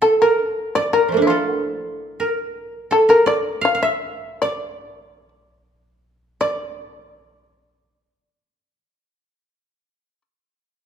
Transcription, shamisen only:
0.02 0.20 A4 medium
0.22 0.73 A#4 medium
0.75 0.93 D5 medium
0.93 1.27 A#4 medium
1.27 1.67 F4 soft
1.67 2.50 A4 soft
2.92 3.08 A4 medium
3.10 3.26 A#4 medium
3.27 3.61 D5 medium
3.65 3.82 F5 medium
3.83 4.38 E5 medium
4.42 5.28 D5 medium
6.41 10.22 D5 medium

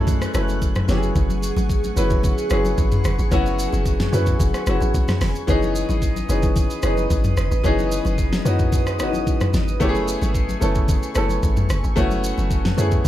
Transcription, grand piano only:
0.00 0.34 F#3 loud
0.00 0.90 G#3 medium
0.00 0.34 A3 loud
0.00 0.35 C#4 loud
0.00 0.36 E4 loud
0.00 0.91 G#4 loud
0.00 0.25 A4 loud
0.34 0.86 F#3 medium
0.34 0.88 A3 medium
0.34 0.88 C#4 medium
0.34 0.88 E4 medium
0.34 0.90 B4 loud
0.88 1.75 F#3 loud
0.88 1.75 B3 medium
0.88 1.76 C#4 medium
0.88 1.76 E4 medium
0.88 0.96 G4 medium
0.97 1.79 G#4 loud
1.96 2.40 F#3 loud
1.96 2.40 B3 medium
1.96 2.41 C#4 medium
1.96 2.41 E4 medium
1.96 2.41 B4 loud
2.50 3.16 F#3 medium
2.50 3.16 B3 medium
2.50 3.16 C#4 medium
2.50 3.17 E4 medium
2.50 3.17 G#4 loud
3.31 3.97 F#3 loud
3.31 3.97 B3 loud
3.31 3.97 C#4 loud
3.31 3.98 E4 loud
3.31 3.98 F#4 loud
4.12 4.56 F#3 medium
4.12 4.57 B3 medium
4.12 4.57 C#4 medium
4.12 4.57 E4 medium
4.12 4.58 B4 loud
4.66 5.32 F#3 medium
4.66 5.32 B3 medium
4.66 5.33 C#4 medium
4.66 5.33 E4 medium
4.66 5.34 F#4 loud
5.47 6.13 E3 loud
5.47 6.13 B3 loud
5.47 6.14 C#4 loud
5.47 6.14 D#4 loud
5.47 6.14 G#4 loud
6.28 6.73 E3 medium
6.28 6.73 B3 medium
6.28 6.73 C#4 medium
6.28 6.73 D#4 medium
6.28 6.74 G#4 loud
6.83 7.48 E3 medium
6.83 7.49 B3 medium
6.83 7.49 C#4 medium
6.83 7.49 D#4 medium
6.83 7.50 G#4 loud
7.63 8.29 E3 loud
7.63 8.30 B3 loud
7.63 8.30 C#4 loud
7.63 8.30 D#4 loud
7.63 8.31 G#4 loud
8.45 8.89 E3 loud
8.45 8.89 B3 medium
8.45 8.89 C#4 medium
8.45 8.90 D#4 medium
8.45 8.90 F#4 loud
8.99 9.06 D#3 medium
8.99 9.65 B3 medium
8.99 9.65 C#4 medium
8.99 9.65 D#4 medium
8.99 9.66 F#4 loud
9.05 9.67 E3 medium
9.80 10.46 A3 loud
9.80 10.46 B3 loud
9.80 10.46 C#4 loud
9.80 10.47 E4 loud
9.80 9.88 G4 loud
9.89 10.50 G#4 loud
10.61 11.05 A3 medium
10.61 11.05 B3 medium
10.61 11.05 C#4 medium
10.61 11.06 E4 medium
10.61 11.06 A4 loud
11.15 11.80 A3 medium
11.15 11.81 B3 medium
11.15 11.81 C#4 medium
11.15 11.82 E4 medium
11.15 11.82 A4 loud
11.96 12.62 A3 loud
11.96 12.62 B3 loud
11.96 12.62 C#4 loud
11.96 12.63 E4 loud
11.96 12.63 F#4 loud
12.77 13.08 A3 medium
12.77 13.08 B3 medium
12.77 13.08 C#4 medium
12.77 13.08 E4 medium
12.77 13.08 G#4 loud

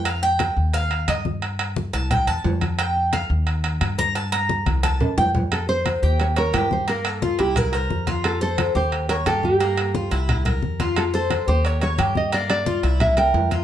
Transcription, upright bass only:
0.00 0.51 F2 medium
0.57 1.04 D#2 medium
1.08 1.88 G2 medium
1.93 2.25 C2 loud
2.27 2.43 E2 medium
2.45 3.24 F2 medium
3.30 3.77 D#2 loud
3.81 4.61 G2 medium
4.66 4.98 C2 medium
5.00 5.16 E2 medium
5.17 5.97 F2 medium
6.03 6.50 D#2 loud
6.54 7.33 G2 medium
7.39 7.87 C2 loud
7.90 8.69 F2 medium
8.75 9.23 D#2 loud
9.26 10.06 G2 medium
10.11 10.59 C2 loud
10.62 11.42 F2 medium
11.48 11.95 D#2 loud
11.99 12.78 G2 medium
12.83 13.31 C2 loud
13.34 13.64 F2 medium

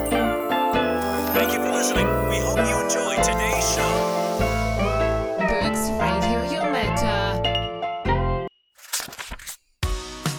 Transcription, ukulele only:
0.00 0.10 F4 medium
0.00 0.11 A4 medium
0.00 0.10 D5 medium
0.00 0.11 F5 medium
0.11 0.50 F4 medium
0.11 0.50 A4 medium
0.11 0.49 D5 medium
0.11 0.49 F5 medium
0.50 0.73 F4 soft
0.50 0.74 A4 soft
0.50 0.73 F5 soft
0.74 1.12 G#4 medium
0.74 1.12 B4 medium
0.74 1.11 D5 medium
0.74 1.11 E5 medium
1.12 1.34 G#4 soft
1.12 1.34 B4 soft
1.12 1.34 E5 medium
1.35 1.73 G#4 medium
1.35 1.72 B4 medium
1.35 1.72 D5 medium
1.35 1.71 E5 medium
1.72 1.93 G#4 soft
1.72 1.94 B4 soft
1.72 1.94 E5 soft
1.94 2.56 G#4 medium
1.94 2.56 B4 medium
1.94 2.55 D5 medium
1.94 2.56 E5 medium
2.56 2.95 G#4 medium
2.56 2.94 B4 medium
2.56 2.94 D5 medium
2.56 2.92 E5 medium
2.94 3.16 G#4 soft
2.94 3.17 B4 soft
2.94 3.17 E5 soft
3.16 3.55 F4 medium
3.16 3.54 A4 medium
3.16 3.55 D5 medium
3.16 3.53 F5 medium
3.55 3.76 F4 soft
3.55 3.76 A4 medium
3.55 3.77 F5 medium
3.77 4.16 F4 medium
3.77 4.15 A4 medium
3.77 4.16 D5 medium
3.77 4.14 F5 medium
4.16 4.40 F4 soft
4.16 4.39 A4 soft
4.16 4.39 F5 soft
4.39 5.00 A4 medium
4.39 4.98 C#5 medium
5.00 5.39 E4 medium
5.00 5.39 A4 medium
5.00 5.38 C#5 medium
5.00 5.37 E5 medium
5.38 5.61 E4 soft
5.38 5.60 E5 soft
5.60 5.99 F4 medium
5.60 5.99 A4 medium
5.60 5.99 D5 medium
5.99 6.21 F4 soft
5.99 6.22 F5 medium
6.22 6.61 F4 medium
6.22 6.60 D5 medium
6.22 6.59 F5 medium
6.61 6.83 A4 soft
6.61 6.83 F5 medium
6.83 7.44 F4 medium
6.83 7.43 A4 medium
6.83 7.43 D5 medium
6.83 7.45 F5 medium
7.44 7.83 F4 medium
7.44 7.82 A4 medium
7.44 7.83 D5 medium
7.44 7.81 F5 medium
7.82 8.05 F4 soft
7.82 8.05 A4 soft
7.82 8.05 F5 medium
8.05 8.48 C4 medium
8.05 8.48 F4 medium
8.05 8.48 G4 medium
8.05 8.48 C5 medium

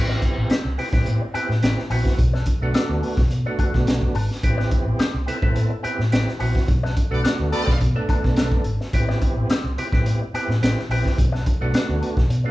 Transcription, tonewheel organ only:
0.00 0.53 B3 medium
0.00 0.53 C4 medium
0.00 0.54 E4 medium
0.00 0.57 G4 loud
0.78 0.89 B3 loud
0.78 0.89 C4 medium
0.78 0.89 E4 loud
0.78 0.89 G4 loud
0.93 1.23 B3 medium
0.93 1.23 C4 medium
0.93 1.23 E4 medium
0.93 1.23 G4 medium
1.34 1.54 B3 loud
1.34 1.55 C4 medium
1.34 1.55 E4 medium
1.34 1.55 G4 loud
1.63 1.83 B3 medium
1.63 1.83 C4 medium
1.63 1.83 E4 medium
1.63 1.83 G4 loud
1.91 2.19 B3 medium
1.91 2.19 C4 medium
1.91 2.19 E4 medium
1.91 2.19 F#4 loud
2.62 3.21 A3 medium
2.62 3.21 B3 medium
2.62 3.21 D4 medium
2.62 3.22 F#4 loud
3.46 4.14 A3 loud
3.46 4.15 B3 medium
3.46 4.15 D4 medium
3.46 4.15 F#4 loud
4.43 5.03 B3 loud
4.43 5.03 C4 medium
4.43 5.03 E4 loud
4.43 5.03 G4 loud
5.27 5.38 B3 loud
5.27 5.38 C4 medium
5.27 5.38 E4 loud
5.27 5.39 A4 loud
5.42 5.72 B3 medium
5.42 5.72 C4 medium
5.42 5.72 E4 medium
5.42 5.73 A4 loud
5.83 6.04 B3 medium
5.83 6.04 C4 medium
5.83 6.04 E4 medium
5.83 6.04 G4 loud
6.12 6.32 B3 medium
6.12 6.32 C4 loud
6.12 6.33 E4 loud
6.12 6.33 G4 loud
6.40 6.68 B3 loud
6.40 6.68 C4 medium
6.40 6.69 E4 medium
6.40 6.69 F#4 loud
7.11 7.70 A3 medium
7.11 7.70 B3 medium
7.11 7.71 D4 medium
7.11 7.71 F#4 loud
7.95 8.64 A3 loud
7.95 8.64 B3 medium
7.95 8.64 D4 medium
7.95 8.64 A4 loud
8.94 9.53 B3 medium
8.94 9.53 C4 medium
8.94 9.53 E4 medium
8.94 9.53 G4 loud
9.78 9.88 B3 loud
9.78 9.88 C4 medium
9.78 9.89 E4 medium
9.78 9.89 G4 loud
9.93 10.22 B3 medium
9.93 10.22 C4 medium
9.93 10.22 E4 medium
9.93 10.23 G4 medium
10.34 10.54 B3 loud
10.34 10.54 C4 medium
10.34 10.54 E4 medium
10.34 10.55 G4 loud
10.62 10.82 B3 loud
10.62 10.82 C4 medium
10.62 10.83 E4 medium
10.62 10.83 G4 loud
10.91 11.18 B3 loud
10.91 11.18 C4 medium
10.91 11.19 E4 medium
10.91 11.19 G4 loud
11.61 12.20 A3 medium
11.61 12.20 B3 medium
11.61 12.20 D4 medium
11.61 12.20 F#4 loud
12.45 12.50 A3 loud
12.45 12.50 B3 medium
12.45 12.50 D4 medium
12.45 12.50 F4 medium

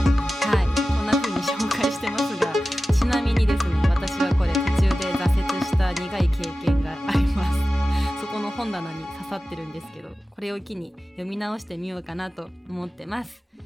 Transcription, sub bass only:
0.00 0.14 C#2 medium
0.18 0.28 G#1 medium
0.66 0.75 C#2 medium
0.89 0.99 C#2 medium
3.02 3.11 C#2 medium
3.25 3.35 B1 medium
3.49 3.69 C#2 medium
3.73 3.93 C#2 medium
3.96 4.06 G#1 medium
4.44 4.53 C#2 medium
4.67 4.77 C#2 medium
6.67 6.81 C#2 medium
7.15 8.05 C#2 medium

